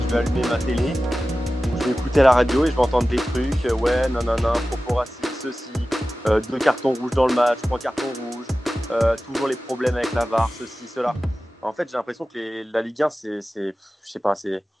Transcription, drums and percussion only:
0.09 closed hi-hat, ride
0.26 kick, closed hi-hat, ride
0.35 snare, high conga
0.43 snare, closed hi-hat, ride
0.53 kick
0.61 closed hi-hat, ride
0.70 ride
0.78 kick, closed hi-hat, open hi-hat
0.87 high conga
0.95 closed hi-hat, ride
1.04 ride
1.12 snare, closed hi-hat, ride
1.21 snare
1.29 closed hi-hat, ride, high conga
1.46 closed hi-hat, ride
1.63 kick, snare, closed hi-hat, ride
1.73 high conga
1.81 snare, closed hi-hat, ride
1.90 snare
1.98 closed hi-hat, ride
2.15 kick, closed hi-hat, ride
2.24 ride
2.32 closed hi-hat, ride
2.49 snare, closed hi-hat, ride
2.66 closed hi-hat, ride
2.83 closed hi-hat, ride
3.01 kick, closed hi-hat, ride
3.10 snare
3.18 snare, closed hi-hat, ride
3.27 kick
3.35 closed hi-hat, ride
3.44 ride
3.52 kick, closed hi-hat, open hi-hat
3.69 closed hi-hat, ride
3.78 ride
3.86 snare, closed hi-hat, ride
3.95 snare
4.03 closed hi-hat, ride
4.21 closed hi-hat, ride
4.38 kick, snare, closed hi-hat, ride
4.55 snare, closed hi-hat, ride
4.64 snare
4.72 closed hi-hat, ride
4.89 kick, closed hi-hat
5.06 closed hi-hat
5.24 snare, closed hi-hat
5.41 closed hi-hat
5.58 closed hi-hat
5.75 kick, closed hi-hat
5.92 snare, closed hi-hat
6.01 kick
6.09 closed hi-hat
6.26 kick, closed hi-hat
6.44 closed hi-hat
6.61 snare, closed hi-hat
6.78 closed hi-hat
6.95 closed hi-hat
7.12 kick, closed hi-hat
7.29 snare, closed hi-hat
7.46 closed hi-hat
7.64 kick, closed hi-hat
7.81 closed hi-hat
7.98 snare, closed hi-hat
8.15 closed hi-hat
8.32 closed hi-hat
8.49 kick, closed hi-hat
8.66 snare, closed hi-hat
8.76 kick
8.83 closed hi-hat
9.01 kick, closed hi-hat
9.18 closed hi-hat
9.35 snare, closed hi-hat
9.52 closed hi-hat
9.69 closed hi-hat
9.86 kick, closed hi-hat
10.04 snare, closed hi-hat
10.13 kick
10.21 closed hi-hat
10.38 kick, crash
11.06 mid tom
11.15 floor tom
11.24 kick

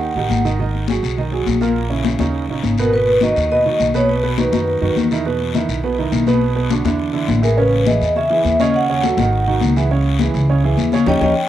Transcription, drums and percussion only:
0.00 high conga, long guiro
0.15 high conga
0.30 high conga, short guiro
0.45 short guiro
0.59 high conga, long guiro
0.73 high conga
0.88 high conga, short guiro
1.02 high conga, short guiro
1.17 high conga, long guiro
1.32 high conga
1.46 high conga, short guiro
1.61 high conga, short guiro
1.76 high conga, long guiro
1.91 high conga
2.05 high conga, short guiro
2.19 high conga, short guiro
2.34 high conga, long guiro
2.49 high conga
2.63 high conga, short guiro
2.78 high conga, short guiro
2.92 high conga, long guiro
3.07 high conga
3.21 high conga, short guiro
3.36 high conga, short guiro
3.50 high conga, long guiro
3.65 high conga
3.80 high conga, short guiro
3.94 high conga, short guiro
4.09 high conga, long guiro
4.23 high conga
4.38 high conga, short guiro
4.53 high conga, short guiro
4.68 high conga, long guiro
4.82 high conga
4.97 high conga, short guiro
5.11 high conga, short guiro
5.25 high conga, long guiro
5.41 high conga
5.54 high conga, short guiro
5.69 high conga, short guiro
5.84 high conga, long guiro
5.98 high conga
6.12 high conga, short guiro
6.27 high conga, short guiro
6.41 high conga, long guiro
6.56 high conga
6.70 high conga, short guiro
6.85 high conga, short guiro
6.99 high conga, long guiro
7.14 high conga
7.28 high conga, short guiro
7.43 short guiro
7.58 high conga, long guiro
7.72 high conga
7.86 high conga, short guiro
8.01 high conga, short guiro
8.15 high conga, long guiro
8.30 high conga
8.44 high conga, short guiro
8.59 high conga, short guiro
8.74 high conga, long guiro
8.89 high conga
9.03 high conga, short guiro
9.18 high conga, short guiro
9.33 high conga, long guiro
9.47 high conga
9.61 high conga, short guiro
9.76 high conga, short guiro
9.91 high conga, long guiro
10.05 high conga
10.19 high conga, short guiro
10.34 high conga, short guiro
10.49 high conga, long guiro
10.63 high conga
10.77 high conga, short guiro
10.92 high conga, short guiro
11.06 low conga, long guiro
11.22 low conga, long guiro

